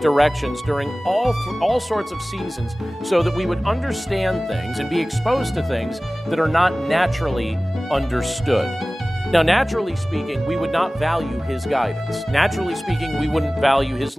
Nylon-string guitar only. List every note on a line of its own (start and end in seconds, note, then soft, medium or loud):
0.00 0.10 B3 medium
0.00 0.11 D4 medium
0.00 0.11 F#4 medium
0.00 0.11 B4 medium
0.44 0.55 B3 medium
0.44 0.55 D4 medium
0.44 0.56 F#4 medium
0.44 0.56 B4 medium
0.85 0.97 B3 medium
0.85 0.97 D4 medium
0.85 0.97 F#4 medium
0.85 0.98 B4 medium
1.05 1.16 B3 medium
1.05 1.16 D4 medium
1.05 1.17 F#4 medium
1.05 1.17 B4 medium
1.49 1.61 A3 medium
1.49 1.61 C#4 medium
1.49 1.61 E4 medium
1.49 1.62 A4 medium
1.94 2.05 A3 medium
1.94 2.05 C#4 medium
1.94 2.06 E4 medium
1.94 2.06 A4 medium
2.38 2.49 A3 medium
2.38 2.49 C#4 medium
2.38 2.50 E4 medium
2.38 2.50 A4 medium
2.79 2.91 A3 medium
2.79 2.91 C#4 medium
2.79 2.91 E4 soft
2.79 2.91 A4 medium
3.00 3.11 A3 medium
3.00 3.11 C#4 medium
3.00 3.11 E4 medium
3.00 3.11 A4 medium
3.43 3.54 E3 medium
3.43 3.55 A3 medium
3.43 3.55 C#4 medium
3.43 3.55 E4 medium
3.43 3.55 A4 medium
3.88 3.99 E3 medium
3.88 3.99 A3 medium
3.88 3.99 C#4 medium
3.88 3.99 E4 medium
3.88 4.00 A4 medium
4.31 4.42 E3 medium
4.31 4.43 A3 medium
4.31 4.43 C#4 medium
4.31 4.43 E4 medium
4.31 4.43 A4 medium
4.74 4.85 E3 medium
4.74 4.85 A3 medium
4.74 4.85 C#4 medium
4.74 4.85 E4 medium
4.74 4.86 A4 medium
4.94 5.05 E3 medium
4.94 5.05 A3 medium
4.94 5.05 C#4 medium
4.94 5.05 E4 medium
4.94 5.05 A4 medium
5.36 5.48 E3 medium
5.36 5.47 A3 medium
5.36 5.48 C#4 medium
5.36 5.48 E4 medium
5.36 5.49 A4 medium
5.81 5.92 E3 medium
5.81 5.93 A3 medium
5.81 5.93 C#4 medium
5.81 5.93 E4 medium
5.81 5.93 A4 medium
6.25 6.36 E3 medium
6.25 6.37 A3 medium
6.25 6.37 C#4 medium
6.25 6.37 E4 medium
6.25 6.37 A4 medium
6.68 6.78 E3 medium
6.68 6.78 A3 medium
6.68 6.79 C#4 medium
6.68 6.79 E4 soft
6.68 6.79 A4 medium
6.88 6.98 E3 medium
6.88 6.98 A3 medium
6.88 6.98 C#4 medium
6.88 6.99 E4 medium
6.88 6.99 A4 medium
7.29 7.41 F#3 medium
7.29 7.41 B3 medium
7.29 7.42 D4 medium
7.29 7.42 F#4 medium
7.29 7.42 B4 medium
7.74 7.85 F#3 medium
7.74 7.86 B3 medium
7.74 7.86 D4 medium
7.74 7.86 F#4 medium
7.74 7.86 B4 medium
8.18 8.30 F#3 medium
8.18 8.30 B3 medium
8.18 8.30 D4 medium
8.18 8.30 F#4 medium
8.18 8.31 B4 medium
8.61 8.72 F#3 medium
8.61 8.72 B3 medium
8.61 8.72 D4 medium
8.61 8.73 F#4 medium
8.61 8.73 B4 medium
8.80 8.91 F#3 medium
8.80 8.91 B3 medium
8.80 8.92 D4 medium
8.80 8.92 F#4 medium
8.80 8.92 B4 medium
9.24 9.36 F#3 medium
9.24 9.36 A3 medium
9.24 9.36 C#4 medium
9.24 9.36 F#4 medium
9.24 9.36 A4 medium
9.69 9.80 F#3 medium
9.69 9.80 A3 medium
9.69 9.81 C#4 medium
9.69 9.81 F#4 medium
9.69 9.81 A4 medium
10.13 10.24 F#3 medium
10.13 10.24 A3 medium
10.13 10.25 C#4 medium
10.13 10.25 F#4 medium
10.13 10.25 A4 medium
10.55 10.66 F#3 medium
10.55 10.66 A3 medium
10.55 10.67 C#4 soft
10.55 10.67 F#4 medium
10.55 10.67 A4 medium
10.75 10.86 F#3 medium
10.75 10.86 A3 medium
10.75 10.86 C#4 medium
10.75 10.87 F#4 medium
10.75 10.87 A4 medium
11.18 11.29 E3 medium
11.18 11.30 A3 medium
11.18 11.30 C#4 medium
11.18 11.30 E4 medium
11.18 11.30 A4 medium
11.64 11.74 E3 medium
11.64 11.75 A3 medium
11.64 11.75 C#4 medium
11.64 11.75 E4 medium
11.64 11.75 A4 medium
12.08 12.19 E3 medium
12.08 12.19 A3 medium
12.08 12.19 C#4 medium
12.08 12.19 E4 medium
12.08 12.19 A4 medium
12.50 12.61 E3 medium
12.50 12.61 A3 medium
12.50 12.61 C#4 medium
12.50 12.61 E4 medium
12.50 12.62 A4 medium
12.68 12.79 E3 medium
12.68 12.80 A3 medium
12.68 12.80 C#4 medium
12.68 12.80 E4 medium
12.68 12.80 A4 medium
13.12 13.23 E3 medium
13.12 13.23 A3 medium
13.12 13.24 C#4 medium
13.12 13.24 E4 medium
13.12 13.24 A4 medium
13.55 13.67 E3 medium
13.55 13.67 A3 medium
13.55 13.67 C#4 medium
13.55 13.68 E4 medium
13.55 13.68 A4 medium
14.00 14.09 E3 medium
14.00 14.09 A3 medium
14.00 14.09 C#4 medium
14.00 14.09 E4 medium
14.00 14.09 A4 medium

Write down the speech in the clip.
directions during all, th- all sorts of seasons so that we would understand things and be exposed to things that are not naturally understood. Now, naturally speaking, we would not value his guidance. Naturally speaking, we wouldn't value his